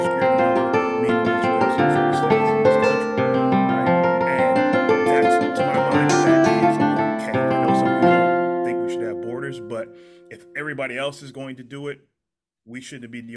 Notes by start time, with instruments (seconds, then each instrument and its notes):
Already playing: kora F3 C4 D4 F4
0.05 kora A#4
0.21 kora C4
0.38 steel-string acoustic guitar F4, kora C5
0.55 kora A#3 F4, steel-string acoustic guitar G4
0.73 steel-string acoustic guitar A4, kora D5
1.09 kora F4
1.25 kora F4, steel-string acoustic guitar A4
1.44 kora C4
1.61 steel-string acoustic guitar G4, kora A#4
1.78 kora D3, steel-string acoustic guitar F4
1.95 kora G4
2.13 kora G4
2.23 steel-string acoustic guitar A#4
2.30 kora A3, steel-string acoustic guitar A4
2.47 kora A4
2.65 kora D4 G4, steel-string acoustic guitar C5
2.82 steel-string acoustic guitar A#4, kora A5
3.17 kora C3
3.34 kora C4
3.52 kora G3
3.69 kora F4
3.86 kora F3
4.03 kora A#4
4.21 kora A#4
4.38 kora C4
4.56 steel-string acoustic guitar D4, kora C5
4.73 steel-string acoustic guitar C4, kora F4
4.89 steel-string acoustic guitar A4, kora D5
5.06 steel-string acoustic guitar F4
5.22 steel-string acoustic guitar F4, kora F4
5.41 steel-string acoustic guitar D4, kora F4
5.57 steel-string acoustic guitar C4, kora C4
5.74 steel-string acoustic guitar C4, kora A#4
5.91 kora D3, steel-string acoustic guitar D4
6.09 steel-string acoustic guitar F4, kora G4
6.26 steel-string acoustic guitar E4, kora G4
6.44 kora A3, steel-string acoustic guitar F4
6.62 steel-string acoustic guitar F4, kora A4
6.80 steel-string acoustic guitar D4, kora D4 G4
6.96 steel-string acoustic guitar E4, kora A4
7.34 kora C3
7.51 kora C4
7.68 kora G3
7.85 kora F4
8.02 kora F3, steel-string acoustic guitar F4
8.06 kora F4
8.11 kora F5